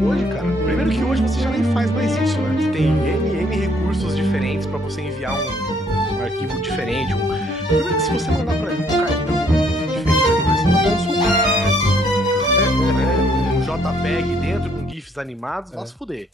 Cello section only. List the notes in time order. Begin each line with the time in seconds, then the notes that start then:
Already playing: G3
0.40 F3
0.60 D#3
0.78 A3
0.98 C4
1.18 A3
1.38 C4
1.57 A#3
1.77 A3
1.98 D4
2.17 D#4
2.37 C4
2.57 D#4
2.77 D#3
2.98 C#3
3.18 G3
3.39 A3
3.60 F#3
4.02 G3
5.28 G2
5.48 G2
5.58 G2
5.68 G2
5.78 G2
5.88 G2
5.99 G2
6.09 G2
6.19 G2
6.40 G2
6.50 F#2
6.70 F#2
6.81 F#2
6.91 F#2
7.00 F#2
7.11 G2
7.20 G2
7.30 G2
7.40 G2
7.60 G2
7.70 D#3
7.90 D#3
7.99 D#3
8.10 D#3
8.19 D#3
8.29 D#3
8.39 D#3
8.49 D#3
8.59 D#3
8.78 D#3
8.89 D3
9.09 D3
9.18 D3
9.28 D3
9.38 D3
9.48 D#3
9.58 D#3
9.68 D#3
9.78 D#3
9.96 D#3
10.07 D#3
10.26 D#3
10.36 D#3
10.46 D#3
10.56 D#3
10.66 F2
10.76 F2
10.86 F2
10.96 F2
11.16 F2
11.25 G2
11.45 G2
11.55 G2
11.65 G2
11.76 G2
11.85 G2
11.96 G2
12.05 G2
12.15 G2
12.35 G2
12.45 C3
13.70 F2
14.33 F2